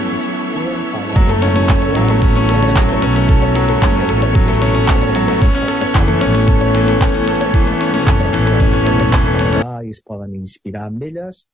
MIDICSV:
0, 0, Header, 1, 5, 480
1, 0, Start_track
1, 0, Key_signature, 3, "minor"
1, 0, Tempo, 530973
1, 1054, Time_signature, 4, 2, 24, 8
1, 8699, End_track
2, 0, Start_track
2, 0, Title_t, "String section"
2, 0, Program_c, 0, 48
2, 0, Note_on_c, 0, 54, 79
2, 0, Note_on_c, 0, 59, 71
2, 0, Note_on_c, 0, 64, 73
2, 0, Note_on_c, 0, 69, 65
2, 0, Note_on_c, 0, 73, 73
2, 1040, Note_off_c, 0, 59, 0
2, 1051, Note_on_c, 0, 59, 92
2, 1058, Note_off_c, 0, 54, 0
2, 8699, Note_off_c, 0, 59, 0
2, 8699, Note_off_c, 0, 64, 0
2, 8699, Note_off_c, 0, 69, 0
2, 8699, Note_off_c, 0, 73, 0
2, 8699, End_track
3, 0, Start_track
3, 0, Title_t, "Grand piano"
3, 0, Program_c, 1, 0
3, 0, Control_c, 1, 64, 127
3, 0, Note_on_c, 1, 52, 103
3, 0, Note_on_c, 1, 57, 95
3, 0, Note_on_c, 1, 61, 106
3, 0, Note_on_c, 1, 69, 80
3, 0, Note_on_c, 1, 73, 81
3, 1047, Note_on_c, 1, 54, 103
3, 1064, Note_off_c, 1, 61, 0
3, 1064, Control_c, 1, 64, 0
3, 1069, Note_off_c, 1, 52, 0
3, 1069, Note_off_c, 1, 57, 0
3, 1070, Note_off_c, 1, 69, 0
3, 1071, Note_off_c, 1, 73, 0
3, 1165, Note_off_c, 1, 54, 0
3, 1170, Note_on_c, 1, 57, 96
3, 1217, Control_c, 1, 64, 127
3, 1284, Note_on_c, 1, 61, 95
3, 1286, Note_off_c, 1, 57, 0
3, 1391, Note_off_c, 1, 61, 0
3, 1405, Note_on_c, 1, 61, 102
3, 1478, Note_off_c, 1, 61, 0
3, 1532, Note_on_c, 1, 69, 79
3, 1647, Note_off_c, 1, 69, 0
3, 1650, Note_on_c, 1, 73, 72
3, 1766, Note_off_c, 1, 73, 0
3, 1776, Note_on_c, 1, 54, 96
3, 1889, Note_off_c, 1, 54, 0
3, 1897, Note_on_c, 1, 57, 96
3, 2010, Note_off_c, 1, 57, 0
3, 2015, Note_on_c, 1, 61, 94
3, 2121, Note_off_c, 1, 61, 0
3, 2135, Note_on_c, 1, 61, 106
3, 2203, Note_off_c, 1, 61, 0
3, 2255, Note_on_c, 1, 69, 78
3, 2368, Note_off_c, 1, 69, 0
3, 2380, Note_on_c, 1, 73, 70
3, 2491, Note_off_c, 1, 73, 0
3, 2495, Note_on_c, 1, 54, 103
3, 2608, Note_on_c, 1, 57, 106
3, 2609, Note_off_c, 1, 54, 0
3, 2725, Note_off_c, 1, 57, 0
3, 2732, Note_on_c, 1, 61, 108
3, 2839, Note_off_c, 1, 61, 0
3, 2852, Note_on_c, 1, 61, 100
3, 2921, Note_off_c, 1, 61, 0
3, 2977, Note_on_c, 1, 69, 89
3, 3089, Note_off_c, 1, 69, 0
3, 3095, Note_on_c, 1, 73, 74
3, 3208, Note_off_c, 1, 73, 0
3, 3216, Note_on_c, 1, 54, 100
3, 3329, Note_off_c, 1, 54, 0
3, 3339, Note_on_c, 1, 57, 98
3, 3450, Note_off_c, 1, 57, 0
3, 3459, Note_on_c, 1, 61, 106
3, 3567, Note_off_c, 1, 61, 0
3, 3580, Note_on_c, 1, 61, 102
3, 3645, Note_off_c, 1, 61, 0
3, 3701, Note_on_c, 1, 69, 81
3, 3811, Note_off_c, 1, 69, 0
3, 3818, Note_on_c, 1, 73, 76
3, 3930, Note_off_c, 1, 73, 0
3, 3934, Note_on_c, 1, 54, 95
3, 4048, Note_off_c, 1, 54, 0
3, 4054, Note_on_c, 1, 57, 110
3, 4168, Note_off_c, 1, 57, 0
3, 4173, Note_on_c, 1, 61, 108
3, 4280, Note_off_c, 1, 61, 0
3, 4294, Note_on_c, 1, 61, 101
3, 4362, Note_off_c, 1, 61, 0
3, 4417, Note_on_c, 1, 69, 88
3, 4529, Note_off_c, 1, 69, 0
3, 4540, Note_on_c, 1, 73, 76
3, 4651, Note_off_c, 1, 73, 0
3, 4661, Note_on_c, 1, 54, 101
3, 4771, Note_off_c, 1, 54, 0
3, 4773, Note_on_c, 1, 57, 98
3, 4887, Note_off_c, 1, 57, 0
3, 4899, Note_on_c, 1, 61, 103
3, 4906, Control_c, 1, 64, 0
3, 4999, Note_off_c, 1, 61, 0
3, 5013, Note_on_c, 1, 61, 101
3, 5082, Note_off_c, 1, 61, 0
3, 5090, Control_c, 1, 64, 127
3, 5133, Note_on_c, 1, 69, 77
3, 5247, Note_off_c, 1, 69, 0
3, 5254, Note_on_c, 1, 73, 76
3, 5368, Note_off_c, 1, 73, 0
3, 5374, Note_on_c, 1, 52, 100
3, 5488, Note_off_c, 1, 52, 0
3, 5493, Note_on_c, 1, 57, 99
3, 5608, Note_off_c, 1, 57, 0
3, 5613, Note_on_c, 1, 61, 104
3, 5716, Note_off_c, 1, 61, 0
3, 5730, Note_on_c, 1, 61, 91
3, 5800, Note_off_c, 1, 61, 0
3, 5851, Note_on_c, 1, 69, 81
3, 5967, Note_off_c, 1, 69, 0
3, 5977, Note_on_c, 1, 73, 79
3, 6089, Note_off_c, 1, 73, 0
3, 6098, Note_on_c, 1, 52, 106
3, 6210, Note_off_c, 1, 52, 0
3, 6220, Note_on_c, 1, 57, 96
3, 6331, Note_off_c, 1, 57, 0
3, 6336, Note_on_c, 1, 61, 103
3, 6441, Note_off_c, 1, 61, 0
3, 6455, Note_on_c, 1, 61, 101
3, 6523, Note_off_c, 1, 61, 0
3, 6579, Note_on_c, 1, 69, 80
3, 6690, Note_off_c, 1, 69, 0
3, 6698, Note_on_c, 1, 73, 75
3, 6810, Note_off_c, 1, 73, 0
3, 6815, Note_on_c, 1, 52, 100
3, 6928, Note_off_c, 1, 52, 0
3, 6934, Note_on_c, 1, 57, 100
3, 7048, Note_off_c, 1, 57, 0
3, 7056, Note_on_c, 1, 61, 93
3, 7164, Note_off_c, 1, 61, 0
3, 7177, Note_on_c, 1, 61, 101
3, 7244, Note_off_c, 1, 61, 0
3, 7296, Note_on_c, 1, 69, 80
3, 7409, Note_off_c, 1, 69, 0
3, 7413, Note_on_c, 1, 73, 75
3, 7528, Note_off_c, 1, 73, 0
3, 7530, Note_on_c, 1, 52, 100
3, 7646, Note_off_c, 1, 52, 0
3, 7654, Note_on_c, 1, 57, 96
3, 7768, Note_off_c, 1, 57, 0
3, 7780, Note_on_c, 1, 61, 95
3, 7883, Note_off_c, 1, 61, 0
3, 7896, Note_on_c, 1, 61, 95
3, 7963, Note_off_c, 1, 61, 0
3, 8015, Note_on_c, 1, 69, 78
3, 8128, Note_off_c, 1, 69, 0
3, 8139, Note_on_c, 1, 73, 73
3, 8250, Note_off_c, 1, 73, 0
3, 8258, Note_on_c, 1, 52, 102
3, 8370, Note_off_c, 1, 52, 0
3, 8379, Note_on_c, 1, 57, 103
3, 8491, Note_off_c, 1, 57, 0
3, 8501, Note_on_c, 1, 61, 103
3, 8603, Note_off_c, 1, 61, 0
3, 8617, Note_on_c, 1, 61, 95
3, 8684, Note_off_c, 1, 61, 0
3, 8699, End_track
4, 0, Start_track
4, 0, Title_t, "Double bass section"
4, 0, Program_c, 2, 48
4, 1050, Note_on_c, 2, 30, 98
4, 1721, Note_off_c, 2, 30, 0
4, 1768, Note_on_c, 2, 33, 95
4, 2680, Note_off_c, 2, 33, 0
4, 2733, Note_on_c, 2, 35, 90
4, 3402, Note_off_c, 2, 35, 0
4, 3454, Note_on_c, 2, 30, 92
4, 3630, Note_off_c, 2, 30, 0
4, 3696, Note_on_c, 2, 33, 90
4, 4604, Note_off_c, 2, 33, 0
4, 5379, Note_on_c, 2, 30, 90
4, 5553, Note_off_c, 2, 30, 0
4, 5614, Note_on_c, 2, 33, 99
4, 6523, Note_off_c, 2, 33, 0
4, 7296, Note_on_c, 2, 30, 88
4, 7471, Note_off_c, 2, 30, 0
4, 7536, Note_on_c, 2, 33, 94
4, 7776, Note_on_c, 2, 30, 74
4, 7951, Note_off_c, 2, 30, 0
4, 8013, Note_on_c, 2, 28, 85
4, 8444, Note_off_c, 2, 33, 0
4, 8683, Note_off_c, 2, 28, 0
4, 8699, End_track
5, 0, Start_track
5, 0, Title_t, "Drums"
5, 1049, Note_on_c, 9, 36, 108
5, 1049, Note_on_c, 9, 42, 43
5, 1139, Note_off_c, 9, 36, 0
5, 1140, Note_off_c, 9, 42, 0
5, 1170, Note_on_c, 9, 42, 21
5, 1260, Note_off_c, 9, 42, 0
5, 1287, Note_on_c, 9, 42, 75
5, 1378, Note_off_c, 9, 42, 0
5, 1409, Note_on_c, 9, 42, 28
5, 1499, Note_off_c, 9, 42, 0
5, 1527, Note_on_c, 9, 39, 93
5, 1527, Note_on_c, 9, 42, 38
5, 1529, Note_on_c, 9, 36, 108
5, 1618, Note_off_c, 9, 39, 0
5, 1618, Note_off_c, 9, 42, 0
5, 1620, Note_off_c, 9, 36, 0
5, 1646, Note_on_c, 9, 42, 22
5, 1737, Note_off_c, 9, 42, 0
5, 1766, Note_on_c, 9, 42, 72
5, 1857, Note_off_c, 9, 42, 0
5, 1885, Note_on_c, 9, 42, 31
5, 1976, Note_off_c, 9, 42, 0
5, 2006, Note_on_c, 9, 42, 44
5, 2010, Note_on_c, 9, 36, 100
5, 2096, Note_off_c, 9, 42, 0
5, 2100, Note_off_c, 9, 36, 0
5, 2130, Note_on_c, 9, 42, 21
5, 2220, Note_off_c, 9, 42, 0
5, 2252, Note_on_c, 9, 42, 78
5, 2342, Note_off_c, 9, 42, 0
5, 2374, Note_on_c, 9, 42, 33
5, 2464, Note_off_c, 9, 42, 0
5, 2491, Note_on_c, 9, 36, 105
5, 2497, Note_on_c, 9, 39, 96
5, 2497, Note_on_c, 9, 42, 40
5, 2582, Note_off_c, 9, 36, 0
5, 2587, Note_off_c, 9, 39, 0
5, 2587, Note_off_c, 9, 42, 0
5, 2614, Note_on_c, 9, 42, 20
5, 2704, Note_off_c, 9, 42, 0
5, 2733, Note_on_c, 9, 42, 72
5, 2823, Note_off_c, 9, 42, 0
5, 2859, Note_on_c, 9, 42, 33
5, 2949, Note_off_c, 9, 42, 0
5, 2973, Note_on_c, 9, 36, 116
5, 2975, Note_on_c, 9, 42, 47
5, 3063, Note_off_c, 9, 36, 0
5, 3065, Note_off_c, 9, 42, 0
5, 3095, Note_on_c, 9, 42, 20
5, 3185, Note_off_c, 9, 42, 0
5, 3214, Note_on_c, 9, 42, 81
5, 3304, Note_off_c, 9, 42, 0
5, 3333, Note_on_c, 9, 42, 30
5, 3424, Note_off_c, 9, 42, 0
5, 3454, Note_on_c, 9, 36, 101
5, 3458, Note_on_c, 9, 39, 95
5, 3458, Note_on_c, 9, 42, 45
5, 3544, Note_off_c, 9, 36, 0
5, 3548, Note_off_c, 9, 39, 0
5, 3548, Note_off_c, 9, 42, 0
5, 3577, Note_on_c, 9, 42, 21
5, 3667, Note_off_c, 9, 42, 0
5, 3698, Note_on_c, 9, 42, 75
5, 3788, Note_off_c, 9, 42, 0
5, 3816, Note_on_c, 9, 42, 32
5, 3907, Note_off_c, 9, 42, 0
5, 3935, Note_on_c, 9, 42, 42
5, 3936, Note_on_c, 9, 36, 105
5, 4025, Note_off_c, 9, 42, 0
5, 4027, Note_off_c, 9, 36, 0
5, 4052, Note_on_c, 9, 42, 22
5, 4142, Note_off_c, 9, 42, 0
5, 4175, Note_on_c, 9, 42, 75
5, 4265, Note_off_c, 9, 42, 0
5, 4292, Note_on_c, 9, 42, 34
5, 4383, Note_off_c, 9, 42, 0
5, 4412, Note_on_c, 9, 39, 101
5, 4412, Note_on_c, 9, 42, 41
5, 4417, Note_on_c, 9, 36, 109
5, 4502, Note_off_c, 9, 39, 0
5, 4502, Note_off_c, 9, 42, 0
5, 4508, Note_off_c, 9, 36, 0
5, 4535, Note_on_c, 9, 42, 20
5, 4626, Note_off_c, 9, 42, 0
5, 4656, Note_on_c, 9, 42, 79
5, 4746, Note_off_c, 9, 42, 0
5, 4776, Note_on_c, 9, 42, 34
5, 4867, Note_off_c, 9, 42, 0
5, 4898, Note_on_c, 9, 36, 109
5, 4898, Note_on_c, 9, 42, 47
5, 4988, Note_off_c, 9, 36, 0
5, 4988, Note_off_c, 9, 42, 0
5, 5015, Note_on_c, 9, 42, 22
5, 5106, Note_off_c, 9, 42, 0
5, 5138, Note_on_c, 9, 42, 80
5, 5229, Note_off_c, 9, 42, 0
5, 5257, Note_on_c, 9, 42, 31
5, 5347, Note_off_c, 9, 42, 0
5, 5378, Note_on_c, 9, 36, 110
5, 5378, Note_on_c, 9, 39, 90
5, 5378, Note_on_c, 9, 42, 44
5, 5468, Note_off_c, 9, 36, 0
5, 5468, Note_off_c, 9, 39, 0
5, 5468, Note_off_c, 9, 42, 0
5, 5499, Note_on_c, 9, 42, 24
5, 5590, Note_off_c, 9, 42, 0
5, 5617, Note_on_c, 9, 42, 80
5, 5708, Note_off_c, 9, 42, 0
5, 5739, Note_on_c, 9, 42, 34
5, 5829, Note_off_c, 9, 42, 0
5, 5857, Note_on_c, 9, 36, 101
5, 5857, Note_on_c, 9, 42, 46
5, 5947, Note_off_c, 9, 42, 0
5, 5948, Note_off_c, 9, 36, 0
5, 5978, Note_on_c, 9, 42, 21
5, 6068, Note_off_c, 9, 42, 0
5, 6100, Note_on_c, 9, 42, 78
5, 6191, Note_off_c, 9, 42, 0
5, 6221, Note_on_c, 9, 42, 35
5, 6311, Note_off_c, 9, 42, 0
5, 6336, Note_on_c, 9, 36, 114
5, 6341, Note_on_c, 9, 39, 95
5, 6341, Note_on_c, 9, 42, 43
5, 6427, Note_off_c, 9, 36, 0
5, 6432, Note_off_c, 9, 39, 0
5, 6432, Note_off_c, 9, 42, 0
5, 6460, Note_on_c, 9, 42, 21
5, 6550, Note_off_c, 9, 42, 0
5, 6578, Note_on_c, 9, 42, 78
5, 6668, Note_off_c, 9, 42, 0
5, 6700, Note_on_c, 9, 42, 33
5, 6791, Note_off_c, 9, 42, 0
5, 6815, Note_on_c, 9, 36, 104
5, 6817, Note_on_c, 9, 42, 46
5, 6905, Note_off_c, 9, 36, 0
5, 6907, Note_off_c, 9, 42, 0
5, 6938, Note_on_c, 9, 42, 21
5, 7029, Note_off_c, 9, 42, 0
5, 7059, Note_on_c, 9, 42, 75
5, 7149, Note_off_c, 9, 42, 0
5, 7177, Note_on_c, 9, 42, 32
5, 7268, Note_off_c, 9, 42, 0
5, 7295, Note_on_c, 9, 36, 108
5, 7299, Note_on_c, 9, 39, 88
5, 7299, Note_on_c, 9, 42, 44
5, 7385, Note_off_c, 9, 36, 0
5, 7389, Note_off_c, 9, 39, 0
5, 7389, Note_off_c, 9, 42, 0
5, 7419, Note_on_c, 9, 42, 23
5, 7509, Note_off_c, 9, 42, 0
5, 7541, Note_on_c, 9, 42, 80
5, 7631, Note_off_c, 9, 42, 0
5, 7659, Note_on_c, 9, 42, 34
5, 7750, Note_off_c, 9, 42, 0
5, 7774, Note_on_c, 9, 36, 99
5, 7778, Note_on_c, 9, 42, 45
5, 7865, Note_off_c, 9, 36, 0
5, 7868, Note_off_c, 9, 42, 0
5, 7898, Note_on_c, 9, 42, 21
5, 7988, Note_off_c, 9, 42, 0
5, 8015, Note_on_c, 9, 42, 78
5, 8105, Note_off_c, 9, 42, 0
5, 8133, Note_on_c, 9, 42, 31
5, 8224, Note_off_c, 9, 42, 0
5, 8253, Note_on_c, 9, 39, 95
5, 8253, Note_on_c, 9, 42, 46
5, 8254, Note_on_c, 9, 36, 113
5, 8343, Note_off_c, 9, 39, 0
5, 8343, Note_off_c, 9, 42, 0
5, 8344, Note_off_c, 9, 36, 0
5, 8371, Note_on_c, 9, 42, 20
5, 8462, Note_off_c, 9, 42, 0
5, 8491, Note_on_c, 9, 42, 77
5, 8582, Note_off_c, 9, 42, 0
5, 8613, Note_on_c, 9, 42, 32
5, 8699, Note_off_c, 9, 42, 0
5, 8699, End_track
0, 0, End_of_file